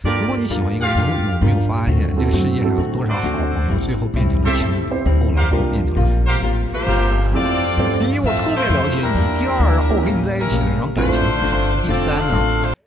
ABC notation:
X:1
M:4/4
L:1/8
Q:"Swing" 1/4=132
K:F
V:1 name="Trumpet section"
[FGBd] z2 [FGf]3 z2 | z4 z [^FAcd]3 | z3 [GAce] z3 [GBcf] | z3 [GBcf] z2 [GBcf] z |
z8 | z8 | z8 |]
V:2 name="Saxophone section"
z8 | z8 | z8 | z4 z [B,FGc]2 z |
[CFAd]3 z [CFAe] [A,EFc]2 [G,DEB]- | [G,DEB]4- [G,DEB] [G,^CEB]2 z | [A,DFc]4 [CFAd] [DAcf]2 [A,DFc] |]
V:3 name="Grand piano"
[B,DFA]4- [B,DFA] z3 | z [CE^FA]2 [CEFA] z4 | z3 [CEGA] z [CEGc] z2 | [DFGB] z6 z |
[CEGA] z [CEGc] z4 z | z3 [B,_DEG] z4 | [A,CEF] z6 z |]
V:4 name="Hollow-body jazz guitar"
[G,DFB] z [G,DFB] z [G,DFB] z [G,DFB] z | [D,A,C^F] z [D,A,CF] z [D,A,CF] z [D,A,CF] z | [A,,G,CE] z [A,,G,CE] z [A,,G,CE] z [A,,G,CE] z | [C,G,B,F] z [C,G,B,F] z [C,G,B,F] z [C,G,B,F] z |
[F,,E,A,C] z [F,,E,A,C] z [F,,E,A,C] z [F,,E,A,C] z | [E,B,DG] z [E,B,DG] z [A,,G,B,^C] z [A,,G,B,C] z | [D,A,CF] z [D,A,CF] z [D,A,CF] z [D,A,CF] z |]
V:5 name="Upright bass" clef=bass
G,,2 E,,2 F,,2 G,,2 | D,,2 ^F,, z A,,2 D,,2 | A,,,2 C,,2 E,,2 D,,2 | C,,2 B,,,2 A,,, z G,,,2 |
F,,2 G,,2 A,,2 F,,2 | E,,2 D,, z A,,,2 B,,, z | A,,,2 G,,,2 F,,,2 A,,,2 |]